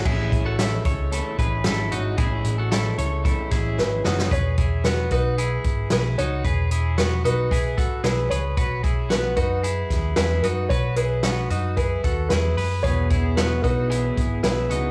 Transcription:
<<
  \new Staff \with { instrumentName = "Upright piano" } { \time 4/4 \key e \major \tempo 4 = 113 r1 | r2. b'4 | cis''4 b'8 b'4. b'8 cis''8~ | cis''4 b'8 b'4. b'8 cis''8~ |
cis''4 b'8 b'4. b'8 b'8 | cis''8 b'4. b'4 b'4 | cis''4 b'8 b'4. b'4 | }
  \new Staff \with { instrumentName = "Clean electric guitar" } { \time 4/4 \key e \major <e' gis'>8. <fis' a'>16 <e' a'>8 <a' cis''>8 <e' a'>8 <gis' b'>8 <e' a'>8 <dis' fis'>8 | <e' gis'>8. <fis' a'>16 <e' a'>8 <a' cis''>8 <e' a'>8 <e' gis'>4 <dis' fis'>8 | <gis' b'>8 <e' gis'>8 <b fis'>8 <dis' fis'>8 <e' gis'>4 <e' gis'>8 <dis' fis'>8 | <gis' b'>8 <e' gis'>8 <b fis'>8 <dis' fis'>8 <e' gis'>8 <fis' a'>8 <e' gis'>8 <gis' b'>8 |
<fis' b'>8 <e' gis'>8 <b fis'>8 <dis' fis'>8 <e' gis'>4 <e' gis'>8 <dis' fis'>8 | <fis' b'>8 <e' gis'>8 <b fis'>8 <dis' fis'>8 <e' gis'>8 <fis' a'>8 <e' gis'>8 <gis' b'>8 | <gis' b'>8 <e' gis'>8 <b fis'>8 <dis' fis'>8 <e' gis'>4 <e' gis'>8 <dis' fis'>8 | }
  \new Staff \with { instrumentName = "Clean electric guitar" } { \time 4/4 \key e \major <a, e gis cis' e'>8 <gis cis' e'>8 <e gis cis' e'>8 <gis cis' e'>8 <a, e gis cis' e'>8 <gis cis' e'>8 <e gis cis' e'>8 <gis cis' e'>8 | <a, e gis cis' e'>8 <gis cis' e'>8 <e gis cis' e'>8 <gis cis' e'>8 <a, e gis cis' e'>8 <gis cis' e'>8 <e gis cis' e'>8 <gis cis' e'>8 | r1 | r1 |
r1 | r1 | <e fis b e' gis'>8 <b e' gis'>8 <fis b e' gis'>8 <b e' gis'>8 <e fis b e' gis'>8 <b e' gis'>8 <fis b e' gis'>8 <b e' gis'>8 | }
  \new Staff \with { instrumentName = "Picked electric bass" } { \clef bass \time 4/4 \key e \major a,,8 a,,4 cis,8. r16 a,,8 gis,,8 gis,,8 | a,,8 a,,4 cis,8. r16 a,,8 gis,,8 fis,,8 | e,,4. b,,4 gis,,8 b,,8 cis,8 | e,,4. b,,4 gis,,8 b,,8 cis,8 |
b,,4. fis,4 dis,8 e,8 fis,8 | b,,4. fis,4 dis,8 e,8 fis,8 | e,,4. b,,4 gis,,8 b,,8 cis,8 | }
  \new DrumStaff \with { instrumentName = "Drums" } \drummode { \time 4/4 <cymc bd>8 <hh bd>8 <hh sn>8 <hh bd>8 hh8 <hh bd>8 <hh sn>8 hh8 | <hh bd>8 hh8 <hh sn>8 hh8 <hh bd>8 <hh bd sn>8 sn8 sn16 sn16 | <hh bd>8 <hh bd>8 <hh sn>8 <hh bd>8 hh8 <hh bd>8 <hh sn>8 hh8 | <hh bd>8 hh8 <hh sn>8 hh8 <hh bd>8 <hh bd>8 <hh sn>8 hh8 |
<hh bd>8 <hh bd>8 <hh sn>8 <hh bd>8 hh8 <hh bd sn>8 <hh sn>8 hh8 | <hh bd>8 hh8 <hh sn>8 hh8 <hh bd>8 <hh bd>8 <hh sn>8 hho8 | <hh bd>8 <hh bd>8 <hh sn>8 <hh bd>8 hh8 <hh bd>8 <hh sn>8 hh8 | }
>>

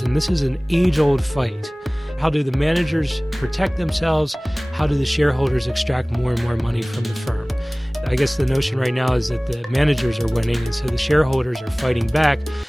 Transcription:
<<
  \new Staff \with { instrumentName = "Felt piano" } { \time 4/4 \key a \lydian \tempo 4 = 133 gis'8 bis'8 r8 cis''8 bis'8. a'8. gis'8 | gis'8 bis'8 r8 cis''8 bis'8. a'8. gis'8 | cis''8 dis''8 r8 e''8 cis''8. a'8. gis'8 | cis''8 dis''8 r8 e''8 cis''8. a'8. gis'8 |
a'8 cis''8 r8 dis''8 cis''8. a'8. gis'8 | a'8 cis''8 r8 dis''8 cis''8. a'8. gis'8 | cis''8 dis''8 r8 e''8 cis''8. a'8. gis'8 | }
  \new Staff \with { instrumentName = "808-style bass" } { \clef bass \time 4/4 \key a \lydian gis,,8 gis,,4~ gis,,16 gis,,8. gis,,8 gis,8 r8 | gis,,4 r8 gis,,8. gis,16 gis,,4. | cis,8 cis,8. r8 cis,8 e,16 cis,4. | cis,4 dis,8 cis,8 dis,8 gis,4. |
a,,8 a,,4~ a,,16 a,,8. a,,8 a,8 r8 | a,,4 r8 a,,8. a,16 a,,4. | cis,8 cis,8. r8 cis,8 e,16 cis,4. | }
  \new DrumStaff \with { instrumentName = "Drums" } \drummode { \time 4/4 bd8 bd8 r8. bd16 <hc sn>8 bd8 r4 | bd4 r8 bd8 <hc sn>4 r16 <hc sn>8. | bd8 bd8 r8. bd16 <hc sn>8 bd8 r4 | bd4 r8 bd8 <hc sn>8 bd8 sn16 sn16 sn16 sn16 |
<hh bd>8 <hh bd>8 hh8 hh16 bd16 \tuplet 3/2 { <hc hh sn>16 r16 r16 <hh bd>16 hh16 hh16 } hh8 hh8 | <hh bd>4 hh16 ss16 <hh bd>8 \tuplet 3/2 { <hc hh sn>16 r16 r16 hh16 hh16 hh16 } hh16 <hc sn>16 hh8 | <hh bd>8 <hh bd>8 hh8 hh16 bd16 \tuplet 3/2 { <hc hh sn>16 r16 r16 <hh bd>16 hh16 hh16 } hh8 hh8 | }
>>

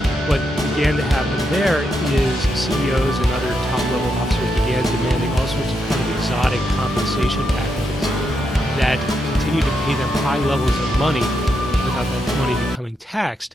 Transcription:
<<
  \new Staff \with { instrumentName = "Lead electric guitar" } { \time 4/4 \key b \phrygian \tempo 4 = 113 fis''2.~ fis''8 r8 | r4 d''4 a'16 e'8 a'4~ a'16 | a'2 r4 <e'' g''>8 <cis'' e''>8 | d''2 r4 <e'' g''>8 <e'' g''>8 |
<e'' g''>8 <b' e''>8 <b' e''>8 <b' e''>8 <b' d''>8 <b' d''>8 <b' d''>8 d''8~ | d''2~ d''8 r8 e''16 b'16 d''16 e''16 | }
  \new Staff \with { instrumentName = "Overdriven electric guitar" } { \clef bass \time 4/4 \key b \phrygian <d fis a d'>2 <d fis a d'>2 | <b, fis b d'>2 <b, fis b d'>2 | <a, e a cis' e'>2 <a, e a cis' e'>2 | <g, d g bes d'>2 <g, d g bes d'>2 |
<d fis a d'>2 <d fis a d'>2 | <b, fis b d'>2 <b, fis b d'>2 | }
  \new Staff \with { instrumentName = "Overdriven electric guitar" } { \clef bass \time 4/4 \key b \phrygian <d a d'>2 <d a d'>2 | <b, fis b>2 <b, fis b>2 | <a, e a>2 <a, e a>2 | <g, d g>2 <g, d g>2 |
<d a d'>2 <d a d'>2 | <b, fis b>2 <b, fis b>2 | }
  \new Staff \with { instrumentName = "Fingered electric bass" } { \clef bass \time 4/4 \key b \phrygian d,8 d,8 d,8 d,8 c,8 d,8 d,8 d,8 | b,,8 b,,8 b,,8 b,,8 b,,8 b,,8 b,,8 b,,8 | a,,8 a,,8 a,,8 a,,8 g,,8 a,,8 a,,8 a,,8 | g,,8 g,,8 g,,8 g,,8 g,,8 g,,8 g,,8 cis,8 |
d,8 d,8 d,8 d,8 c,8 d,8 d,8 d,8 | b,,8 b,,8 b,,8 b,,8 b,,8 b,,8 b,,8 b,,8 | }
  \new DrumStaff \with { instrumentName = "Drums" } \drummode { \time 4/4 <cymc bd>8 <cymc bd>8 <cymc sn>8 <cymc bd>16 sn16 <bd sn>8 sn16 sn16 sn8 sn16 sn16 | <cymc bd>8 <hho bd>8 <hho sn>8 <hho bd>8 <hho bd>8 hho8 <hho sn>8 hho8 | <hho bd>8 <hho bd>8 <hho sn>8 <hho bd>8 <hho bd>8 hho8 <hho sn>8 hho8 | <cymc bd>8 <hho bd>8 <hho sn>8 <hho bd>8 <hho bd>8 hho8 <hho sn>8 hho8 |
<hho bd>8 <hho bd>8 <hho sn>8 <hho bd>8 <hho bd>8 hho8 <hho sn>8 hho8 | <cymc bd>8 <hho bd>8 <hho sn>8 <hho bd>8 <hho bd>8 hho8 <hho sn>8 hho8 | }
>>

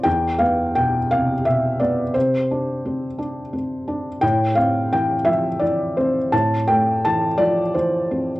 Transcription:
<<
  \new Staff \with { instrumentName = "Felt piano" } { \time 6/8 \key a \minor \tempo 4. = 57 g''8 f''8 g''8 f''8 e''8 d''8 | c''4. r4. | g''8 f''8 g''8 e''8 d''8 c''8 | a''8 g''8 a''8 d''8 c''4 | }
  \new Staff \with { instrumentName = "Felt piano" } { \clef bass \time 6/8 \key a \minor e,8 b8 b,8 c8 b,8 b8 | c8 d'8 c'8 d'8 c'8 d'8 | a,8 c'8 e8 f8 e8 c'8 | a,8 a8 e8 f8 e8 c'8 | }
>>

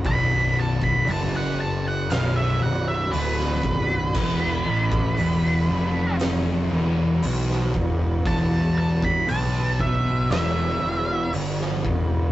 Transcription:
<<
  \new Staff \with { instrumentName = "Lead electric guitar" } { \time 4/4 \key e \dorian \tempo 4 = 58 b''8 a''16 b''16 a''16 fis''16 a''16 fis''16 eis''16 e''16 fis''16 e''16 b'4~ | b'2 r2 | a''8 a''16 b''16 a''8 e''8 e''4 r4 | }
  \new Staff \with { instrumentName = "String machine" } { \time 4/4 \key e \dorian << { <b d''>1 | e1~ | e1 | } \\ { fis'1~ | fis'1~ | fis'1 | } >> }
  \new Staff \with { instrumentName = "Distorted electric guitar" } { \clef bass \time 4/4 \key e \dorian b,,4 fis,4 b,,8 b,,8 d,8 b,,8 | e,8 a,8 e,8 eis,4 e,8 b,8 e,8 | e,4 b,4 e,8 e,8 g,8 e,8 | }
  \new Staff \with { instrumentName = "Distorted electric guitar" } { \clef bass \time 4/4 \key e \dorian b,,4 fis,4 b,,8 b,,8 d,8 b,,8 | e,8 a,8 e,8 eis,4 e,8 b,8 e,8 | e,4 b,4 e,8 e,8 g,8 e,8 | }
  \new Staff \with { instrumentName = "Picked electric bass" } { \clef bass \time 4/4 \key e \dorian b,,,4 fis,,4 b,,,8 b,,,8 d,,8 b,,,8 | e,,8 a,,8 e,,8 eis,,4 e,,8 b,,8 e,,8 | e,,4 b,,4 e,,8 e,,8 g,,8 e,,8 | }
  \new DrumStaff \with { instrumentName = "Drums" } \drummode { \time 4/4 <hho bd>8. bd16 hho4 <hho sn>4 hho16 sn16 bd8 | <cymc bd>8. bd16 hho4 <hho sn>4 hho16 sn16 bd8 | <hho bd>8. bd16 hho8 bd8 <hho sn>4 hho16 sn16 bd8 | }
>>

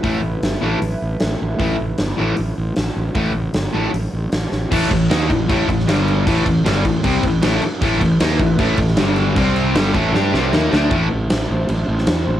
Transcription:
<<
  \new Staff \with { instrumentName = "Analog synth pad" } { \time 4/4 \key a \minor \tempo 4 = 155 <a e' b'>1~ | <a e' b'>1~ | <a e' b'>1 | r1 |
r1 | <a e' b'>2. r4 | r4 <a e' b'>2. | <e' c'' a''>1 | }
  \new Staff \with { instrumentName = "Distorted electric guitar" } { \clef bass \time 4/4 \key a \minor <a, e a>8 r4 <a, e a>8 r2 | <a, e a>8 r4 <a, e a>8 r2 | <a, e a>8 r4 <a, e a>8 r2 | <a, e a>8 <a, e>8 <dis bes dis'>8 <a, e>8 <a, e a>8 <a, e>8 <g, d g>4 |
<a, e a>8 <a, e>8 <g, d g>8 <a, e>8 <c g c'>8 <a, e>8 <a, e a>8 r8 | <a, e a>8 <a, e>8 <dis bes dis'>8 <a, e>8 <a, e a>8 <a, e>8 <g, d g>4 | <c g c'>4 <g, d g>8 <a, e a>8 <g d' g'>8 <c g c'>8 <dis bes dis'>8 <d a d'>8 | <a, e a>8 r2. r8 | }
  \new Staff \with { instrumentName = "Distorted electric guitar" } { \clef bass \time 4/4 \key a \minor r1 | r1 | r1 | <a, e a>8 <a, e>8 <dis bes dis'>8 <a, e>8 <a, e a>8 <a, e>8 <g, d g>4 |
<a, e a>8 <a, e>8 <g, d g>8 <a, e>8 <c g c'>8 <a, e>8 <a, e a>8 r8 | <a, e a>8 <a, e>8 <dis bes dis'>8 <a, e>8 <a, e a>8 <a, e>8 <g, d g>4 | <c g c'>4 <g, d g>8 <a, e a>8 <g d' g'>8 <c g c'>8 <dis bes dis'>8 <d a d'>8 | r1 | }
  \new Staff \with { instrumentName = "Overdriven electric guitar" } { \clef bass \time 4/4 \key a \minor <a, e a>8 r4 <a, e a>8 r2 | <a, e a>8 r4 <a, e a>8 r2 | <a, e a>8 r4 <a, e a>8 r2 | <a, e a>8 <a, e>8 <dis bes dis'>8 <a, e>8 <a, e a>8 <a, e>8 <g, d g>4 |
<a, e a>8 <a, e>8 <g, d g>8 <a, e>8 <c g c'>8 <a, e>8 <a, e a>8 r8 | <a, e a>8 <a, e>8 <dis bes dis'>8 <a, e>8 <a, e a>8 <a, e>8 <g, d g>4 | <c g c'>4 <g, d g>8 <a, e a>8 <g d' g'>8 <c g c'>8 <dis bes dis'>8 <d a d'>8 | <a, e a>8 r2. r8 | }
  \new Staff \with { instrumentName = "Fingered electric bass" } { \clef bass \time 4/4 \key a \minor a,,8 a,,8 g,,8 a,,8 a,,8 a,,8 a,,8 a,,8 | a,,8 a,,8 g,,8 a,,8 a,,8 a,,8 a,,8 a,,8 | a,,8 a,,8 g,,8 a,,8 a,,8 a,,8 a,,8 a,,8 | a,,8 a,,8 dis,8 a,,8 a,,8 a,,8 g,,4 |
a,,8 a,,8 g,,8 a,,8 c,8 a,,8 a,,8 r8 | a,,8 a,,8 dis,8 a,,8 a,,8 a,,8 g,,4 | c,4 g,,8 a,,8 g,8 c,8 dis,8 d,8 | a,,8 a,,8 a,,8 a,,8 a,,8 a,,8 e,8 a,,8 | }
  \new DrumStaff \with { instrumentName = "Drums" } \drummode { \time 4/4 <hho bd>4 <hho sn>4 hho4 <hho sn>4 | <hho bd>4 <hho sn>4 hho4 <hho sn>4 | <hho bd>4 <hho sn>4 hho4 <hho sn>8 sn8 | <cymc bd>8 <cymc bd>8 <cymc sn>8 <cymc bd>8 <cymc bd>8 <cymc bd>16 sn16 <cymc sn>8 cymc8 |
<cymc bd>8 <cymc bd>8 <cymc sn>8 <cymc bd>8 <cymc bd>8 <cymc bd>8 <cymc sn>8 cymc8 | <cymc bd>8 <cymc bd>8 <cymc sn>8 <cymc bd>8 <cymc bd>8 <cymc bd>16 sn16 <cymc sn>8 cymc8 | <cymc bd>8 cymc8 <cymc sn>8 <cymc bd>8 sn8 sn8 sn8 sn8 | <cymc bd>4 <cymc sn>4 cymc8. sn16 <cymc sn>4 | }
>>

